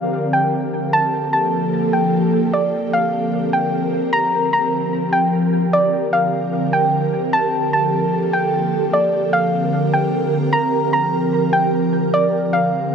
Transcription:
0, 0, Header, 1, 3, 480
1, 0, Start_track
1, 0, Key_signature, -2, "major"
1, 0, Tempo, 400000
1, 1117, Time_signature, 4, 2, 24, 8
1, 15530, End_track
2, 0, Start_track
2, 0, Title_t, "Synth pluck"
2, 0, Program_c, 0, 84
2, 0, Note_on_c, 0, 77, 83
2, 354, Note_off_c, 0, 77, 0
2, 398, Note_on_c, 0, 79, 79
2, 626, Note_off_c, 0, 79, 0
2, 1118, Note_on_c, 0, 81, 109
2, 1569, Note_off_c, 0, 81, 0
2, 1596, Note_on_c, 0, 81, 86
2, 2273, Note_off_c, 0, 81, 0
2, 2318, Note_on_c, 0, 79, 69
2, 2546, Note_off_c, 0, 79, 0
2, 3042, Note_on_c, 0, 74, 88
2, 3491, Note_off_c, 0, 74, 0
2, 3521, Note_on_c, 0, 77, 95
2, 4196, Note_off_c, 0, 77, 0
2, 4238, Note_on_c, 0, 79, 83
2, 4466, Note_off_c, 0, 79, 0
2, 4953, Note_on_c, 0, 82, 116
2, 5406, Note_off_c, 0, 82, 0
2, 5436, Note_on_c, 0, 82, 87
2, 6114, Note_off_c, 0, 82, 0
2, 6151, Note_on_c, 0, 79, 89
2, 6382, Note_off_c, 0, 79, 0
2, 6880, Note_on_c, 0, 74, 107
2, 7330, Note_off_c, 0, 74, 0
2, 7354, Note_on_c, 0, 77, 89
2, 8033, Note_off_c, 0, 77, 0
2, 8076, Note_on_c, 0, 79, 85
2, 8305, Note_off_c, 0, 79, 0
2, 8797, Note_on_c, 0, 81, 111
2, 9248, Note_off_c, 0, 81, 0
2, 9279, Note_on_c, 0, 81, 83
2, 9955, Note_off_c, 0, 81, 0
2, 10000, Note_on_c, 0, 79, 71
2, 10227, Note_off_c, 0, 79, 0
2, 10721, Note_on_c, 0, 74, 91
2, 11170, Note_off_c, 0, 74, 0
2, 11196, Note_on_c, 0, 77, 95
2, 11873, Note_off_c, 0, 77, 0
2, 11922, Note_on_c, 0, 79, 82
2, 12148, Note_off_c, 0, 79, 0
2, 12632, Note_on_c, 0, 82, 108
2, 13086, Note_off_c, 0, 82, 0
2, 13117, Note_on_c, 0, 82, 88
2, 13794, Note_off_c, 0, 82, 0
2, 13834, Note_on_c, 0, 79, 93
2, 14064, Note_off_c, 0, 79, 0
2, 14563, Note_on_c, 0, 74, 107
2, 15012, Note_off_c, 0, 74, 0
2, 15037, Note_on_c, 0, 77, 85
2, 15530, Note_off_c, 0, 77, 0
2, 15530, End_track
3, 0, Start_track
3, 0, Title_t, "Ambient pad"
3, 0, Program_c, 1, 92
3, 0, Note_on_c, 1, 50, 85
3, 0, Note_on_c, 1, 60, 77
3, 0, Note_on_c, 1, 67, 77
3, 0, Note_on_c, 1, 70, 96
3, 1069, Note_off_c, 1, 70, 0
3, 1070, Note_off_c, 1, 60, 0
3, 1100, Note_off_c, 1, 50, 0
3, 1120, Note_on_c, 1, 58, 80
3, 1120, Note_on_c, 1, 69, 98
3, 1121, Note_on_c, 1, 53, 83
3, 3019, Note_off_c, 1, 69, 0
3, 3020, Note_off_c, 1, 53, 0
3, 3020, Note_off_c, 1, 58, 0
3, 3038, Note_on_c, 1, 60, 78
3, 3038, Note_on_c, 1, 70, 91
3, 3039, Note_on_c, 1, 50, 82
3, 4939, Note_off_c, 1, 50, 0
3, 4956, Note_on_c, 1, 53, 86
3, 6831, Note_off_c, 1, 67, 0
3, 6840, Note_off_c, 1, 60, 0
3, 6840, Note_off_c, 1, 70, 0
3, 6857, Note_off_c, 1, 53, 0
3, 6878, Note_on_c, 1, 50, 87
3, 6878, Note_on_c, 1, 60, 78
3, 6878, Note_on_c, 1, 70, 100
3, 6879, Note_on_c, 1, 67, 79
3, 8778, Note_off_c, 1, 60, 0
3, 8779, Note_off_c, 1, 50, 0
3, 8779, Note_off_c, 1, 70, 0
3, 8799, Note_on_c, 1, 53, 83
3, 8800, Note_on_c, 1, 58, 79
3, 8800, Note_on_c, 1, 69, 96
3, 10699, Note_off_c, 1, 53, 0
3, 10699, Note_off_c, 1, 58, 0
3, 10700, Note_off_c, 1, 69, 0
3, 10719, Note_on_c, 1, 70, 96
3, 10720, Note_on_c, 1, 50, 86
3, 10721, Note_on_c, 1, 60, 79
3, 12620, Note_off_c, 1, 50, 0
3, 12620, Note_off_c, 1, 60, 0
3, 12633, Note_on_c, 1, 60, 82
3, 12634, Note_on_c, 1, 53, 90
3, 14536, Note_off_c, 1, 53, 0
3, 14536, Note_off_c, 1, 60, 0
3, 14553, Note_on_c, 1, 50, 89
3, 14554, Note_on_c, 1, 60, 81
3, 15530, Note_off_c, 1, 50, 0
3, 15530, Note_off_c, 1, 60, 0
3, 15530, Note_off_c, 1, 67, 0
3, 15530, Note_off_c, 1, 70, 0
3, 15530, End_track
0, 0, End_of_file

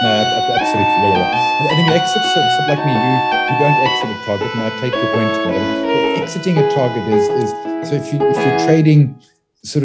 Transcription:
0, 0, Header, 1, 3, 480
1, 0, Start_track
1, 0, Key_signature, 4, "major"
1, 0, Tempo, 541516
1, 1650, Time_signature, 4, 2, 24, 8
1, 8638, End_track
2, 0, Start_track
2, 0, Title_t, "Fiddle"
2, 0, Program_c, 0, 110
2, 0, Note_on_c, 0, 78, 97
2, 547, Note_on_c, 0, 81, 99
2, 560, Note_off_c, 0, 78, 0
2, 1015, Note_on_c, 0, 79, 100
2, 1029, Note_off_c, 0, 81, 0
2, 1171, Note_on_c, 0, 81, 96
2, 1184, Note_off_c, 0, 79, 0
2, 1502, Note_on_c, 0, 83, 98
2, 1516, Note_off_c, 0, 81, 0
2, 1666, Note_on_c, 0, 78, 99
2, 1679, Note_off_c, 0, 83, 0
2, 2375, Note_on_c, 0, 80, 77
2, 2388, Note_off_c, 0, 78, 0
2, 2454, Note_on_c, 0, 81, 94
2, 2467, Note_off_c, 0, 80, 0
2, 2939, Note_on_c, 0, 79, 87
2, 2952, Note_off_c, 0, 81, 0
2, 3083, Note_on_c, 0, 81, 94
2, 3096, Note_off_c, 0, 79, 0
2, 3417, Note_on_c, 0, 83, 95
2, 3430, Note_off_c, 0, 81, 0
2, 3567, Note_off_c, 0, 83, 0
2, 3572, Note_on_c, 0, 71, 93
2, 4368, Note_on_c, 0, 73, 89
2, 4381, Note_off_c, 0, 71, 0
2, 4853, Note_off_c, 0, 73, 0
2, 4880, Note_on_c, 0, 71, 85
2, 5166, Note_off_c, 0, 71, 0
2, 5188, Note_on_c, 0, 70, 85
2, 5514, Note_on_c, 0, 71, 83
2, 5528, Note_off_c, 0, 70, 0
2, 6941, Note_off_c, 0, 71, 0
2, 7405, Note_on_c, 0, 68, 81
2, 7702, Note_off_c, 0, 68, 0
2, 8638, End_track
3, 0, Start_track
3, 0, Title_t, "Steel-string acoustic guitar"
3, 0, Program_c, 1, 25
3, 0, Note_on_c, 1, 47, 71
3, 42, Note_on_c, 1, 66, 61
3, 172, Note_off_c, 1, 47, 0
3, 203, Note_on_c, 1, 47, 67
3, 537, Note_on_c, 1, 63, 52
3, 653, Note_off_c, 1, 47, 0
3, 676, Note_on_c, 1, 47, 60
3, 679, Note_off_c, 1, 66, 0
3, 682, Note_on_c, 1, 66, 60
3, 1023, Note_on_c, 1, 59, 58
3, 1131, Note_off_c, 1, 47, 0
3, 1176, Note_on_c, 1, 47, 67
3, 1486, Note_off_c, 1, 66, 0
3, 1514, Note_on_c, 1, 66, 61
3, 1621, Note_off_c, 1, 47, 0
3, 1637, Note_off_c, 1, 63, 0
3, 1639, Note_off_c, 1, 59, 0
3, 1672, Note_on_c, 1, 47, 66
3, 1977, Note_off_c, 1, 66, 0
3, 1988, Note_on_c, 1, 66, 63
3, 2110, Note_off_c, 1, 47, 0
3, 2146, Note_on_c, 1, 47, 65
3, 2459, Note_on_c, 1, 63, 53
3, 2588, Note_off_c, 1, 47, 0
3, 2605, Note_off_c, 1, 66, 0
3, 2612, Note_on_c, 1, 47, 73
3, 2615, Note_on_c, 1, 66, 63
3, 2942, Note_on_c, 1, 59, 59
3, 3061, Note_off_c, 1, 47, 0
3, 3091, Note_on_c, 1, 47, 76
3, 3404, Note_off_c, 1, 66, 0
3, 3415, Note_on_c, 1, 66, 62
3, 3541, Note_off_c, 1, 47, 0
3, 3559, Note_off_c, 1, 63, 0
3, 3560, Note_off_c, 1, 59, 0
3, 3574, Note_on_c, 1, 45, 68
3, 3576, Note_off_c, 1, 66, 0
3, 3907, Note_on_c, 1, 69, 65
3, 4023, Note_off_c, 1, 45, 0
3, 4055, Note_on_c, 1, 45, 68
3, 4389, Note_on_c, 1, 64, 57
3, 4503, Note_off_c, 1, 45, 0
3, 4539, Note_off_c, 1, 69, 0
3, 4543, Note_on_c, 1, 45, 69
3, 4549, Note_on_c, 1, 69, 64
3, 4862, Note_on_c, 1, 61, 53
3, 4987, Note_off_c, 1, 45, 0
3, 5023, Note_on_c, 1, 45, 71
3, 5341, Note_off_c, 1, 69, 0
3, 5353, Note_on_c, 1, 69, 63
3, 5467, Note_off_c, 1, 45, 0
3, 5480, Note_off_c, 1, 61, 0
3, 5485, Note_off_c, 1, 69, 0
3, 5510, Note_on_c, 1, 52, 70
3, 5817, Note_on_c, 1, 68, 70
3, 5949, Note_off_c, 1, 52, 0
3, 5991, Note_on_c, 1, 52, 69
3, 6294, Note_off_c, 1, 68, 0
3, 6309, Note_on_c, 1, 68, 61
3, 6429, Note_off_c, 1, 52, 0
3, 6454, Note_off_c, 1, 68, 0
3, 6462, Note_on_c, 1, 52, 63
3, 6468, Note_on_c, 1, 68, 59
3, 6776, Note_off_c, 1, 64, 0
3, 6779, Note_on_c, 1, 64, 50
3, 6904, Note_off_c, 1, 52, 0
3, 6933, Note_on_c, 1, 52, 69
3, 7254, Note_off_c, 1, 68, 0
3, 7270, Note_on_c, 1, 68, 64
3, 7378, Note_off_c, 1, 52, 0
3, 7394, Note_off_c, 1, 64, 0
3, 7401, Note_off_c, 1, 68, 0
3, 7402, Note_on_c, 1, 52, 63
3, 7415, Note_on_c, 1, 59, 64
3, 7422, Note_on_c, 1, 64, 58
3, 7426, Note_on_c, 1, 68, 55
3, 7691, Note_off_c, 1, 52, 0
3, 7697, Note_off_c, 1, 59, 0
3, 7701, Note_off_c, 1, 64, 0
3, 7703, Note_off_c, 1, 68, 0
3, 8638, End_track
0, 0, End_of_file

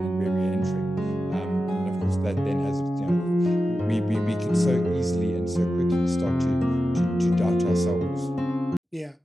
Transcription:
0, 0, Header, 1, 2, 480
1, 0, Start_track
1, 0, Tempo, 705053
1, 1624, Time_signature, 4, 2, 24, 8
1, 5969, End_track
2, 0, Start_track
2, 0, Title_t, "Steel-string acoustic guitar"
2, 0, Program_c, 0, 25
2, 0, Note_on_c, 0, 42, 69
2, 0, Note_on_c, 0, 54, 56
2, 175, Note_on_c, 0, 61, 52
2, 421, Note_on_c, 0, 49, 54
2, 662, Note_on_c, 0, 56, 55
2, 890, Note_off_c, 0, 54, 0
2, 898, Note_on_c, 0, 54, 58
2, 903, Note_off_c, 0, 49, 0
2, 1145, Note_on_c, 0, 68, 49
2, 1348, Note_off_c, 0, 42, 0
2, 1351, Note_off_c, 0, 61, 0
2, 1352, Note_off_c, 0, 54, 0
2, 1356, Note_off_c, 0, 68, 0
2, 1370, Note_on_c, 0, 42, 67
2, 1589, Note_off_c, 0, 42, 0
2, 1612, Note_on_c, 0, 49, 68
2, 2096, Note_on_c, 0, 53, 57
2, 2098, Note_off_c, 0, 49, 0
2, 2353, Note_on_c, 0, 63, 56
2, 2581, Note_on_c, 0, 44, 64
2, 2815, Note_off_c, 0, 56, 0
2, 2823, Note_on_c, 0, 56, 59
2, 3054, Note_off_c, 0, 53, 0
2, 3057, Note_on_c, 0, 53, 60
2, 3274, Note_off_c, 0, 44, 0
2, 3280, Note_off_c, 0, 63, 0
2, 3300, Note_on_c, 0, 41, 68
2, 3304, Note_off_c, 0, 56, 0
2, 3776, Note_off_c, 0, 53, 0
2, 3779, Note_on_c, 0, 53, 59
2, 4030, Note_on_c, 0, 60, 59
2, 4262, Note_on_c, 0, 48, 62
2, 4501, Note_on_c, 0, 58, 64
2, 4730, Note_off_c, 0, 53, 0
2, 4739, Note_on_c, 0, 53, 61
2, 4743, Note_off_c, 0, 48, 0
2, 4985, Note_on_c, 0, 65, 54
2, 5192, Note_off_c, 0, 53, 0
2, 5193, Note_off_c, 0, 58, 0
2, 5214, Note_off_c, 0, 41, 0
2, 5222, Note_on_c, 0, 41, 64
2, 5453, Note_on_c, 0, 49, 71
2, 5463, Note_off_c, 0, 41, 0
2, 5694, Note_off_c, 0, 60, 0
2, 5702, Note_on_c, 0, 60, 52
2, 5937, Note_off_c, 0, 49, 0
2, 5937, Note_on_c, 0, 53, 61
2, 5969, Note_off_c, 0, 53, 0
2, 5969, Note_off_c, 0, 60, 0
2, 5969, Note_off_c, 0, 65, 0
2, 5969, End_track
0, 0, End_of_file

